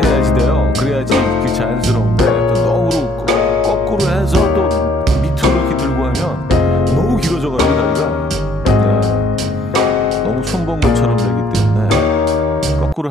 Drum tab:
HH |xxxxxx|xxxxxx|xxxxxx|xxxxxx|
SD |---r--|---r--|--rr--|---r--|
BD |o-----|o-----|o-o---|o-----|

HH |xxxxxx|xxxxxx|
SD |---r--|---r--|
BD |o-----|o-----|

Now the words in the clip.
해야지 돼요. 그래야지 그 자연스러운데 또 너무로 거꾸로 해서 또 밑으로 이렇게 들고 하면 너무 길어져가지고 다리가, 네. 너무 손본 것처럼 되기 때문에 거꾸로